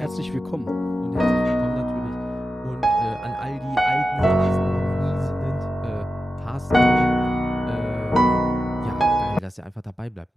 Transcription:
0.00 1.20 F#2 soft
0.00 1.26 C#3 soft
0.00 0.04 F#3 soft
0.00 0.65 F#3 soft
0.00 0.68 A#3 soft
0.00 0.67 C#4 soft
0.67 1.16 F#3 soft
0.67 1.19 A#3 soft
0.67 1.19 C#4 soft
1.15 4.17 B1 medium
1.15 4.18 F#3 soft
1.15 4.19 B3 soft
1.20 4.20 D#4 soft
1.20 2.85 D#5 medium
2.83 3.79 G#5 medium
3.77 4.24 F#5 medium
4.19 6.70 F#1 medium
4.19 6.71 F#3 soft
4.19 6.72 A#3 soft
4.23 6.73 F#4 soft
4.23 6.33 E5 medium
6.70 8.10 B1 medium
6.70 8.12 D#3 soft
6.70 8.13 B3 soft
6.75 8.15 F#4 soft
6.75 8.19 F#5 medium
8.12 9.36 B1 medium
8.12 9.37 D#3 soft
8.12 9.38 B3 soft
8.16 9.38 F#4 soft
8.16 9.02 B5 medium
9.01 9.39 G#5 medium

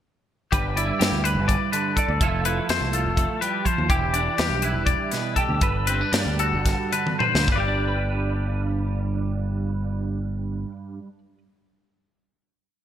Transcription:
0.52 0.91 G1 medium
0.52 2.21 G2 medium
0.52 0.76 G4 medium
0.52 1.24 B4 medium
0.52 kick loud
0.52 closed hi-hat medium
0.77 2.22 E4 medium
0.77 1.01 D5 medium
0.77 closed hi-hat medium
0.99 1.10 G2 medium
0.99 2.21 G3 soft
0.99 1.24 G4 medium
0.99 snare medium
0.99 closed hi-hat medium
1.12 1.36 D2 medium
1.24 1.48 B4 medium
1.24 1.97 B4 medium
1.24 closed hi-hat medium
1.35 1.55 G1 medium
1.48 1.72 D5 medium
1.48 kick medium
1.48 closed hi-hat medium
1.72 2.20 D3 medium
1.72 1.97 B4 medium
1.72 closed hi-hat medium
1.96 2.45 A4 medium
1.96 2.19 D5 medium
1.96 kick medium
1.96 closed hi-hat medium
2.08 2.18 D2 medium
2.21 2.59 F1 medium
2.21 3.64 F3 medium
2.21 2.68 A3 medium
2.21 2.45 E4 soft
2.21 2.92 F4 medium
2.21 3.88 A4 medium
2.21 kick medium
2.21 closed hi-hat medium
2.45 3.87 E4 soft
2.45 2.69 B4 medium
2.45 closed hi-hat medium
2.69 2.79 F2 medium
2.69 3.16 A3 medium
2.69 2.94 C5 medium
2.69 snare medium
2.69 closed hi-hat medium
2.81 3.07 C2 medium
2.93 3.87 F4 soft
2.93 3.41 A4 medium
2.93 closed hi-hat medium
3.06 3.25 F1 medium
3.17 3.41 A3 medium
3.17 kick medium
3.17 closed hi-hat medium
3.41 3.66 G3 medium
3.41 3.65 B4 medium
3.41 closed hi-hat medium
3.65 3.89 F3 medium
3.65 3.89 C5 medium
3.65 kick medium
3.65 closed hi-hat medium
3.78 3.87 D#2 medium
3.89 4.28 E1 medium
3.89 5.58 E3 medium
3.89 4.14 G4 medium
3.89 5.37 G4 medium
3.89 kick loud
3.89 closed hi-hat medium
4.13 5.88 D4 medium
4.13 4.38 D5 medium
4.13 closed hi-hat medium
4.38 4.48 E2 medium
4.38 6.12 G3 medium
4.38 4.63 G4 medium
4.38 snare medium
4.38 closed hi-hat medium
4.50 4.75 B1 medium
4.62 5.60 E4 soft
4.62 4.87 B4 medium
4.62 closed hi-hat medium
4.74 4.94 E1 medium
4.86 5.12 D5 medium
4.86 kick medium
4.86 closed hi-hat medium
5.12 5.59 B2 medium
5.12 5.36 B4 medium
5.12 snare soft
5.12 closed hi-hat medium
5.36 5.62 G4 medium
5.36 5.87 A4 medium
5.36 kick medium
5.36 closed hi-hat medium
5.49 5.59 D2 medium
5.61 6.02 G1 medium
5.61 7.47 G2 medium
5.61 7.20 B4 medium
5.61 kick loud
5.61 closed hi-hat medium
5.87 6.01 C4 medium
5.87 6.12 B4 medium
5.87 closed hi-hat medium
6.01 7.49 D4 soft
6.12 6.23 G2 medium
6.12 7.57 G3 medium
6.12 6.39 D5 medium
6.12 snare loud
6.12 closed hi-hat medium
6.26 6.54 D2 medium
6.39 7.45 F#4 soft
6.39 6.93 A4 medium
6.39 closed hi-hat medium
6.52 6.74 G1 medium
6.66 kick medium
6.66 snare soft
6.66 closed hi-hat medium
6.92 7.48 D3 medium
6.92 7.19 B4 medium
6.92 closed hi-hat medium
7.07 high tom medium
7.19 7.45 B4 medium
7.19 7.48 C5 medium
7.19 mid tom medium
7.35 7.46 D2 medium
7.35 snare medium
7.48 10.64 G1 medium
7.48 10.98 G2 medium
7.48 kick medium
7.52 7.60 B4 medium
7.52 10.72 D5 medium
7.58 11.08 G3 medium
7.58 10.76 G5 medium
7.68 11.18 D4 medium
7.88 11.38 B4 medium

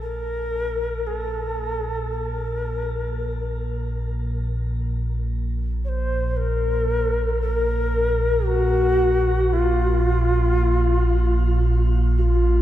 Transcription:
0.00 12.61 A#1 medium
0.00 12.61 A#2 medium
0.00 1.08 A#4 medium
1.07 2.13 A4 medium
2.13 2.26 A4 medium
2.26 3.72 A#4 medium
5.85 5.90 C#5 medium
5.89 6.38 C5 medium
6.37 7.41 A#4 medium
7.42 8.48 A#4 medium
8.47 9.54 F#4 medium
9.53 11.88 F4 medium
12.18 12.23 F#4 medium
12.22 12.61 F4 medium

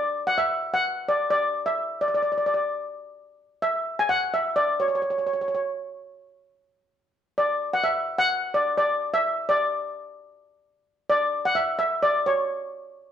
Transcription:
0.00 0.23 D5 medium
0.27 0.37 F#5 medium
0.38 0.73 E5 medium
0.74 1.05 F#5 medium
1.08 1.29 D5 medium
1.30 1.66 D5 medium
1.66 1.98 E5 medium
2.01 2.07 D5 medium
2.08 2.13 D5 soft
2.14 2.21 D5 medium
2.23 2.29 D5 soft
2.32 2.36 D5 medium
2.38 2.44 D5 medium
2.46 2.52 D5 medium
2.54 2.60 D5 soft
3.62 3.99 E5 medium
3.99 4.09 G#5 medium
4.09 4.33 F#5 medium
4.34 4.57 E5 medium
4.56 4.80 D5 medium
4.80 4.87 C#5 medium
4.88 4.94 C#5 soft
4.95 5.01 C#5 medium
5.02 5.09 C#5 soft
5.10 5.17 C#5 soft
5.18 5.25 C#5 soft
5.27 5.32 C#5 medium
5.33 5.40 C#5 soft
5.41 5.47 C#5 soft
5.48 5.53 C#5 soft
5.55 5.61 C#5 medium
7.38 7.73 D5 medium
7.73 7.78 F#5 medium
7.84 8.16 E5 medium
8.18 8.54 F#5 medium
8.54 8.76 D5 medium
8.78 9.13 D5 medium
9.14 9.45 E5 medium
9.49 10.14 D5 medium
11.10 11.46 D5 medium
11.45 11.57 F#5 medium
11.55 11.66 E5 medium
11.79 12.01 E5 medium
12.03 12.25 D5 medium
12.26 13.12 C#5 medium

